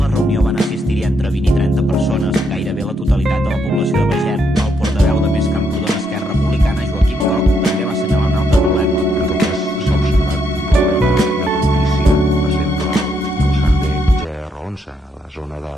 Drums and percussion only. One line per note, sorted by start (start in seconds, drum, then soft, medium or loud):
0.16 closed hi-hat medium
0.40 kick medium
0.40 shaker soft
0.58 finger snap medium
0.58 snare loud
0.58 closed hi-hat medium
0.58 shaker medium
0.83 shaker soft
1.02 closed hi-hat medium
1.30 shaker soft
1.46 kick loud
1.46 closed hi-hat medium
1.46 shaker medium
1.72 shaker soft
1.93 closed hi-hat medium
1.93 shaker soft
2.18 snare soft
2.18 closed hi-hat soft
2.18 shaker soft
2.34 finger snap medium
2.34 snare loud
2.34 closed hi-hat medium
2.34 shaker medium
2.61 shaker soft
2.80 closed hi-hat medium
3.05 kick medium
3.05 closed hi-hat soft
3.05 shaker soft
3.22 shaker soft
3.50 shaker soft
3.94 shaker soft
4.11 finger snap medium
4.11 shaker medium
4.36 shaker soft
4.57 snare medium
4.83 snare medium
4.83 shaker soft
4.99 kick loud
4.99 closed hi-hat medium
4.99 shaker medium
5.25 shaker soft
5.44 closed hi-hat medium
5.71 snare soft
5.71 closed hi-hat soft
5.71 shaker soft
5.87 finger snap medium
5.87 snare loud
5.87 closed hi-hat medium
5.87 shaker medium
6.15 snare soft
6.15 shaker soft
6.33 open hi-hat soft
6.60 kick medium
6.60 shaker medium
6.76 closed hi-hat medium
6.76 shaker medium
7.01 kick loud
7.01 shaker soft
7.20 closed hi-hat medium
7.46 kick medium
7.46 shaker soft
7.65 finger snap medium
7.65 snare loud
7.65 closed hi-hat loud
7.65 shaker medium
7.90 shaker soft
8.09 closed hi-hat medium
8.36 shaker soft
8.52 kick loud
8.52 closed hi-hat medium
8.52 shaker medium
8.78 shaker soft
8.98 closed hi-hat medium
9.24 shaker soft
9.40 finger snap medium
9.40 snare loud
9.40 closed hi-hat medium
9.40 shaker medium
9.68 shaker soft
9.86 closed hi-hat medium
10.12 kick medium
10.12 shaker medium
10.28 closed hi-hat medium
10.28 shaker medium
10.55 shaker soft
10.72 kick medium
10.72 closed hi-hat medium
11.00 shaker soft
11.17 finger snap medium
11.17 snare loud
11.17 closed hi-hat loud
11.17 shaker medium
11.43 shaker soft
11.62 closed hi-hat medium
11.89 shaker soft
12.05 kick loud
12.05 closed hi-hat medium
12.05 shaker medium
12.31 shaker medium
12.51 closed hi-hat medium
12.77 snare soft
12.77 shaker soft
12.93 finger snap medium
12.93 snare loud
12.93 closed hi-hat medium
12.93 shaker medium
13.21 snare soft
13.21 shaker soft
13.40 closed hi-hat medium
13.64 kick medium
13.64 closed hi-hat soft
13.64 shaker medium
13.82 closed hi-hat medium
13.82 shaker medium
14.08 kick loud
14.08 shaker soft